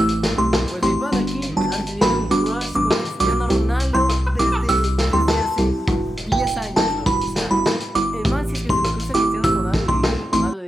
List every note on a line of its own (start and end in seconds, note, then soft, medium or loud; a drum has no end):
0.00 0.34 A1 loud
0.00 0.34 A3 medium
0.00 0.34 C4 medium
0.00 0.34 E4 medium
0.00 0.34 G4 loud
0.09 closed hi-hat medium
0.23 snare medium
0.23 closed hi-hat medium
0.37 0.65 B1 medium
0.37 0.57 A3 medium
0.37 0.57 C4 medium
0.37 0.58 E4 medium
0.37 0.58 G4 medium
0.37 0.47 C6 medium
0.53 cross-stick loud
0.53 snare loud
0.53 closed hi-hat medium
0.68 closed hi-hat medium
0.82 0.96 A1 medium
0.82 1.02 A3 medium
0.82 1.02 C4 medium
0.82 1.02 E4 medium
0.82 1.02 G4 medium
0.82 0.92 C6 medium
0.82 closed hi-hat medium
1.12 1.53 G1 loud
1.12 1.53 G3 medium
1.12 1.53 B3 medium
1.12 1.53 D4 medium
1.12 1.53 F#4 loud
1.12 closed hi-hat medium
1.27 closed hi-hat medium
1.42 closed hi-hat medium
1.56 1.98 G1 medium
1.56 1.76 G3 medium
1.56 1.76 B3 medium
1.56 1.76 D4 medium
1.56 1.77 F#4 medium
1.56 1.66 A5 medium
1.72 closed hi-hat medium
1.87 closed hi-hat soft
2.01 2.29 A1 loud
2.01 2.21 G3 medium
2.01 2.21 B3 medium
2.01 2.21 D4 medium
2.01 2.21 F#4 medium
2.01 2.10 B5 medium
2.01 snare loud
2.01 closed hi-hat medium
2.30 2.72 G1 medium
2.30 2.72 G3 medium
2.30 2.72 B3 medium
2.30 2.72 D4 medium
2.30 2.72 F#4 loud
2.30 2.40 D6 medium
2.30 closed hi-hat medium
2.46 closed hi-hat medium
2.61 closed hi-hat medium
2.75 2.89 A1 loud
2.75 2.95 G3 medium
2.75 2.95 B3 medium
2.75 2.95 D4 medium
2.75 2.95 F#4 medium
2.75 2.85 D6 medium
2.90 cross-stick loud
2.90 snare loud
2.90 closed hi-hat medium
3.05 closed hi-hat soft
3.20 3.47 B1 medium
3.20 3.40 G3 medium
3.20 3.40 B3 medium
3.20 3.40 D4 medium
3.20 3.40 F#4 medium
3.20 3.29 D6 medium
3.20 closed hi-hat medium
3.49 3.91 C2 loud
3.49 3.91 G3 medium
3.49 3.91 C4 medium
3.49 3.91 E4 medium
3.49 3.91 G4 loud
3.49 closed hi-hat medium
3.80 closed hi-hat medium
3.94 4.35 C2 medium
3.94 4.14 G3 medium
3.94 4.14 C4 medium
3.94 4.14 E4 medium
3.94 4.14 G4 medium
3.94 4.04 C6 medium
4.09 cross-stick medium
4.09 closed hi-hat medium
4.39 4.66 B1 medium
4.39 4.59 G3 medium
4.39 4.59 C4 medium
4.39 4.59 E4 medium
4.39 4.59 G4 medium
4.39 4.48 D6 medium
4.39 closed hi-hat medium
4.68 5.09 C2 loud
4.68 5.09 G3 medium
4.68 5.10 C4 medium
4.68 5.10 E4 medium
4.68 5.10 G4 loud
4.68 4.78 E6 loud
4.68 closed hi-hat medium
4.84 closed hi-hat medium
4.98 snare medium
4.98 closed hi-hat medium
5.13 5.40 D2 medium
5.13 5.33 G3 medium
5.13 5.33 C4 medium
5.13 5.33 E4 medium
5.13 5.33 G4 medium
5.13 5.22 C6 medium
5.28 5.70 A5 medium
5.28 cross-stick medium
5.28 snare loud
5.28 closed hi-hat medium
5.58 5.71 C2 medium
5.58 5.77 G3 medium
5.58 5.77 C4 medium
5.58 5.78 E4 medium
5.58 5.78 G4 medium
5.58 closed hi-hat medium
5.87 6.28 E1 loud
5.87 6.28 G3 medium
5.87 6.29 B3 medium
5.87 6.29 E4 medium
5.87 6.29 F#4 loud
5.87 kick loud
5.87 closed hi-hat medium
6.17 closed hi-hat medium
6.32 6.73 E1 medium
6.32 6.51 G3 medium
6.32 6.52 B3 medium
6.32 6.52 E4 medium
6.32 6.52 F#4 medium
6.32 6.41 G5 medium
6.32 kick medium
6.47 closed hi-hat medium
6.62 closed hi-hat medium
6.76 7.04 F#1 loud
6.76 6.96 G3 medium
6.76 6.96 B3 medium
6.76 6.96 E4 medium
6.76 6.96 F#4 medium
6.76 6.85 A5 medium
6.76 snare loud
6.76 closed hi-hat medium
7.06 7.47 E1 medium
7.06 7.47 G3 medium
7.06 7.47 B3 medium
7.06 7.47 E4 medium
7.06 7.47 F#4 loud
7.06 7.15 B5 medium
7.06 kick medium
7.06 closed hi-hat medium
7.21 closed hi-hat medium
7.36 snare medium
7.36 closed hi-hat medium
7.50 7.64 F#1 medium
7.50 7.70 G3 medium
7.50 7.70 B3 medium
7.50 7.70 E4 medium
7.50 7.70 F#4 medium
7.50 7.60 B5 medium
7.66 cross-stick medium
7.66 snare loud
7.66 closed hi-hat medium
7.80 closed hi-hat medium
7.95 8.22 G1 medium
7.95 8.15 G3 medium
7.95 8.15 B3 medium
7.95 8.15 E4 medium
7.95 8.15 F#4 medium
7.95 8.04 D6 medium
7.95 closed hi-hat medium
8.24 8.66 A1 loud
8.24 8.66 A3 medium
8.24 8.66 C4 medium
8.24 8.66 E4 medium
8.24 8.66 G4 loud
8.24 kick loud
8.24 closed hi-hat medium
8.55 closed hi-hat medium
8.69 9.10 A1 medium
8.69 8.89 A3 medium
8.69 8.89 C4 medium
8.69 8.89 E4 medium
8.69 8.89 G4 medium
8.69 8.79 C6 medium
8.69 kick medium
8.84 cross-stick medium
8.84 closed hi-hat medium
9.00 closed hi-hat medium
9.14 9.41 G1 medium
9.14 9.34 A3 medium
9.14 9.34 C4 medium
9.14 9.34 E4 medium
9.14 9.34 G4 medium
9.14 9.23 D6 medium
9.14 closed hi-hat medium
9.44 9.85 A1 loud
9.44 9.85 A3 medium
9.44 9.85 C4 medium
9.44 9.85 E4 medium
9.44 9.85 G4 loud
9.44 9.53 E6 medium
9.44 kick medium
9.44 closed hi-hat medium
9.74 kick medium
9.74 snare medium
9.74 closed hi-hat medium
9.88 10.16 B1 medium
9.88 10.08 A3 medium
9.88 10.08 C4 medium
9.88 10.08 E4 medium
9.88 10.08 G4 medium
9.88 9.97 C6 medium
9.88 kick medium
10.03 cross-stick loud
10.03 snare loud
10.03 closed hi-hat medium
10.33 10.47 A1 loud
10.33 10.52 A3 medium
10.33 10.53 C4 medium
10.33 10.53 E4 medium
10.33 10.53 G4 medium
10.33 10.42 C6 medium
10.33 closed hi-hat medium